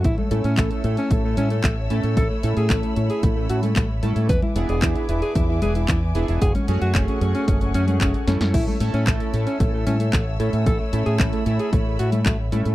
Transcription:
<<
  \new Staff \with { instrumentName = "String section" } { \time 4/4 \key a \major \tempo 4 = 113 << { <cis'' e'' e'''>1~ | <cis'' e'' e'''>1 | <b' e'' d'''>1 | <a fis'' cis'''>1 |
<cis'' e'' e'''>1~ | <cis'' e'' e'''>1 | } \\ { a''1 | b''1 | gis''1~ | gis''1 |
a''1 | b''1 | } >> }
  \new Staff \with { instrumentName = "Analog polysynth" } { \time 4/4 \key a \major r8 <a cis' e' a'>4 <a cis' e' a'>4 <a cis' e' a'>8 r8 <a cis' e' a'>8 | r8 <a cis' e' a'>4 <a cis' e' a'>4 <a cis' e' a'>8 r8 <a cis' e' a'>8 | r8 <b d' e' gis'>4 <b d' e' gis'>4 <b d' e' gis'>8 r8 <b d' e' gis'>8 | r8 <a cis' fis' gis'>4 <a cis' fis' gis'>4 <a cis' fis' gis'>4 <a cis' e' a'>8~ |
<a cis' e' a'>8 <a cis' e' a'>4 <a cis' e' a'>4 <a cis' e' a'>8 r8 <a cis' e' a'>8 | r8 <a cis' e' a'>4 <a cis' e' a'>4 <a cis' e' a'>8 r8 <a cis' e' a'>8 | }
  \new Staff \with { instrumentName = "Alto saxophone" } { \time 4/4 \key a \major e'16 a16 a16 cis'16 a16 a16 a16 cis'16 a16 a16 cis'16 a16 a16 r16 a16 a16 | a'16 a16 a16 gis'16 a16 a16 a16 gis'16 a16 a16 fis'16 a16 a16 r16 a16 a16 | b'16 e'16 e'16 gis'16 e'16 e'16 e'16 gis'16 e'16 e'16 gis'16 e'16 e'16 r16 e'16 e'16 | gis'16 cis'16 cis'16 fis'16 cis'16 cis'16 cis'16 cis'16 cis'16 cis'16 cis'16 cis'16 cis'16 r16 cis'16 cis'16 |
e'16 a16 a16 cis'16 a16 a16 a16 cis'16 a16 a16 cis'16 a16 a16 r16 a16 a16 | a'16 a16 a16 gis'16 a16 a16 a16 gis'16 a16 a16 fis'16 a16 a16 r16 a16 a16 | }
  \new Staff \with { instrumentName = "Fingered electric bass" } { \clef bass \time 4/4 \key a \major a,,16 r16 a,16 a,16 a,,16 r16 a,16 r16 a,,8 a,8 a,,8 a,16 a,16 | a,,16 r16 a,16 a,16 a,,16 r16 a,16 r16 a,,8 a,8 a,,8 a,16 a,16 | e,16 r16 e,,16 e,,16 e,16 r16 e,,16 r16 e,8 e,,8 e,8 e,,16 e,,16 | fis,,16 r16 fis,16 fis,16 fis,,16 r16 fis,16 r16 fis,,8 fis,8 fis,,16 r16 fis,16 fis,16 |
a,,16 r16 a,16 a,16 a,,16 r16 a,16 r16 a,,8 a,8 a,,8 a,16 a,16 | a,,16 r16 a,16 a,16 a,,16 r16 a,16 r16 a,,8 a,8 a,,8 a,16 a,16 | }
  \new DrumStaff \with { instrumentName = "Drums" } \drummode { \time 4/4 <hh bd>16 cgho16 hh16 hh16 <hc hh bd>16 hh16 hh16 hh16 <hh bd>8 <cgho hh>16 hh16 <hc hh bd>8 hh16 hh16 | <hh bd>8 hh16 hh16 <hc hh bd>16 hh16 hh16 hh16 <hh bd>8 hh16 <cgho hh>16 <hc hh bd>8 <cgho hh>16 hh16 | <hh bd>16 cgho16 hh16 hh16 <hc hh bd>16 hh16 hh16 hh16 <hh bd>8 <cgho hh>16 hh16 <hc hh bd>8 hh16 hh16 | <hh bd>16 <cgho hh>16 hh16 hh16 <hc hh bd>16 hh16 hh16 hh16 <hh bd>16 hh16 hh16 <cgho hh>16 <hc hh bd>16 hh16 <cgho hh sn>16 <hh sn>16 |
<cymc hh bd>16 cgho16 hh16 hh16 <hc hh bd>16 hh16 hh16 hh16 <hh bd>8 <cgho hh>16 hh16 <hc hh bd>8 hh16 hh16 | <hh bd>8 hh16 hh16 <hc hh bd>16 hh16 hh16 hh16 <hh bd>8 hh16 <cgho hh>16 <hc hh bd>8 <cgho hh>16 hh16 | }
>>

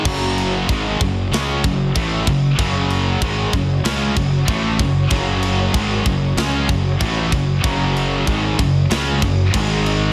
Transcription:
<<
  \new Staff \with { instrumentName = "String section" } { \time 4/4 \key fis \minor \tempo 4 = 95 <cis fis fis' cis''>1~ | <cis fis fis' cis''>1~ | <cis fis fis' cis''>1~ | <cis fis fis' cis''>2. <dis gis gis' dis''>4 | }
  \new Staff \with { instrumentName = "Distorted electric guitar" } { \clef bass \time 4/4 \key fis \minor <fis, cis fis>4 <gis, dis gis>8 <fis, cis>8 <cis gis cis'>8 <fis, cis>8 <a, e a>8 <fis, cis>8 | <fis, cis fis>4 <gis, dis gis>8 <fis, cis>8 <cis gis cis'>8 <fis, cis>8 <a, e a>8 <fis, cis>8 | <fis, cis fis>4 <gis, dis gis>8 <fis, cis>8 <cis gis cis'>8 <fis, cis>8 <a, e a>8 <fis, cis>8 | <fis, cis fis>4 <gis, dis gis>8 <fis, cis>8 <cis gis cis'>8 <fis, cis>8 <gis, dis gis>4 | }
  \new Staff \with { instrumentName = "Distorted electric guitar" } { \clef bass \time 4/4 \key fis \minor <fis, cis fis>4 <gis, dis gis>8 <fis, cis>8 <cis gis cis'>8 <fis, cis>8 <a, e a>8 <fis, cis>8 | <fis, cis fis>4 <gis, dis gis>8 <fis, cis>8 <cis gis cis'>8 <fis, cis>8 <a, e a>8 <fis, cis>8 | <fis, cis fis>4 <gis, dis gis>8 <fis, cis>8 <cis gis cis'>8 <fis, cis>8 <a, e a>8 <fis, cis>8 | <fis, cis fis>4 <gis, dis gis>8 <fis, cis>8 <cis gis cis'>8 <fis, cis>8 <gis, dis gis>4 | }
  \new Staff \with { instrumentName = "Overdriven electric guitar" } { \clef bass \time 4/4 \key fis \minor <fis, cis fis>4 <gis, dis gis>8 <fis, cis>8 <cis gis cis'>8 <fis, cis>8 <a, e a>8 <fis, cis>8 | <fis, cis fis>4 <gis, dis gis>8 <fis, cis>8 <cis gis cis'>8 <fis, cis>8 <a, e a>8 <fis, cis>8 | <fis, cis fis>4 <gis, dis gis>8 <fis, cis>8 <cis gis cis'>8 <fis, cis>8 <a, e a>8 <fis, cis>8 | <fis, cis fis>4 <gis, dis gis>8 <fis, cis>8 <cis gis cis'>8 <fis, cis>8 <gis, dis gis>4 | }
  \new Staff \with { instrumentName = "Fingered electric bass" } { \clef bass \time 4/4 \key fis \minor fis,,4 gis,,8 fis,,8 cis,8 fis,,8 a,,8 fis,,8 | fis,,4 gis,,8 r8 cis,8 fis,,8 a,,8 fis,,8 | fis,,4 gis,,8 r8 cis,8 fis,,8 a,,8 fis,,8 | fis,,4 gis,,8 fis,,8 cis,8 fis,,8 gis,,4 | }
  \new DrumStaff \with { instrumentName = "Drums" } \drummode { \time 4/4 <cymc bd>8 cymc8 <cymc bd>8 <cymc bd>8 <cymc sn>8 <cymc bd>8 <cymc bd>8 <cymc bd>8 | <cymc bd>8 cymc8 <cymc bd>8 <cymc bd>8 <cymc sn>8 <cymc bd>8 <cymc bd>8 <cymc bd>8 | <cymc bd>8 cymc8 <cymc bd>8 <cymc bd>8 <cymc sn>8 <cymc bd>8 <cymc bd>8 <cymc bd>8 | <cymc bd>8 cymc8 <cymc bd>8 <cymc bd>8 <cymc sn>8 <cymc bd>8 <cymc bd>8 cymc8 | }
>>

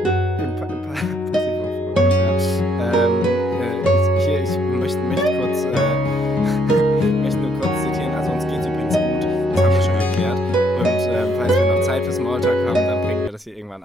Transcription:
<<
  \new Staff \with { instrumentName = "Nylon-string guitar" } { \time 3/4 \key dis \minor \tempo 4 = 95 fis'2 dis''4 | cis''4. ais'8 b'4 | cis''4. r8 dis''4 | cis''4. ais'8 gis'4 |
cis''4. r8 dis''4 | cis''4. b'8 dis''4 | cis''4. b'8 dis''4 | }
  \new Staff \with { instrumentName = "Steel-string acoustic guitar" } { \time 3/4 \key dis \minor << { r8 dis'8 dis'8 dis'8 dis'8 gis'8 | b16 cis'16 gis'4 cis'4 gis'8 | cis'8 gis'4 cis'4 gis'8 | dis'8 gis'4 dis'4 dis'8 |
<fis cis' dis' fis'>8 dis'4 cis'4 dis'8 | cis'8 fis'16 gis'8. cis'4 gis'8 | cis'8 gis'4 cis'4 gis'8 | } \\ { <fis, fis>4. fis4. | fis,4 fis4 fis4 | fis,4 fis4 fis4 | cis4 gis4 gis4 |
dis4 fis4 fis4 | fis,4 fis4 fis4 | fis,4 fis4 fis4 | } >> }
  \new Staff \with { instrumentName = "Harmonium" } { \time 3/4 \key dis \minor << { r2. | gis'2.~ | gis'2.~ | gis'2. |
fis'2. | gis'2.~ | gis'2. | } \\ { r2. | cis'2.~ | cis'2. | dis'2. |
cis'2.~ | cis'2.~ | cis'2. | } >> }
  \new Staff \with { instrumentName = "Harmonium" } { \clef bass \time 3/4 \key dis \minor r2. | <fis, fis>2.~ | <fis, fis>2. | <cis, cis>2. |
<dis, dis>2. | <fis, fis>2.~ | <fis, fis>2. | }
>>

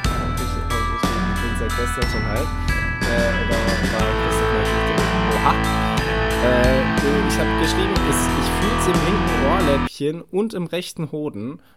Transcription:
<<
  \new Staff \with { instrumentName = "Glockenspiel" } { \time 6/8 \key a \minor \tempo 4. = 61 e'''4 d'''8 d'''4 e'''8 | b'''4 gis'''8 gis'''4 a'''8 | e'''4 c'''8 c'''4 e'''8 | a'''4 g'''8 g'''4 a'''8 |
e'''4 d'''8 d'''4 e'''8 | }
  \new Staff \with { instrumentName = "Clean electric guitar" } { \time 6/8 \key a \minor e,8 d'8 e'8 b8 e'8 b8 | e,8 d'8 e'8 b8 e'8 b8 | a,8 c'8 e'8 g'8 e'8 g'8 | a,8 c'8 e'8 g'8 e'8 g'8 |
e,8 d'8 e'8 b8 e'8 b8 | }
  \new Staff \with { instrumentName = "Distorted electric guitar" } { \clef bass \time 6/8 \key a \minor r2. | r2. | <a, e a>2. | <a, e a>2. |
<e, b, e>2. | }
  \new Staff \with { instrumentName = "Fingered electric bass" } { \clef bass \time 6/8 \key a \minor e,,4. e,,4. | e,,4. e,,4. | a,,4. a,,4. | a,,4. a,,4. |
e,,4. e,,4. | }
  \new DrumStaff \with { instrumentName = "Drums" } \drummode { \time 6/8 <hh bd>8 hh8 hh8 <hh sn>8 hh8 hh8 | <hh bd>8 hh8 <hh bd>8 sn16 sn8 sn16 sn16 sn16 | <hh bd>8 hh8 hh8 <hh sn>8 hh8 hh8 | <hh bd>8 hh8 <hh bd>8 <hh sn>8 hh8 hh8 |
<hh bd>8 hh8 hh8 <hh sn>8 hh8 hh8 | }
>>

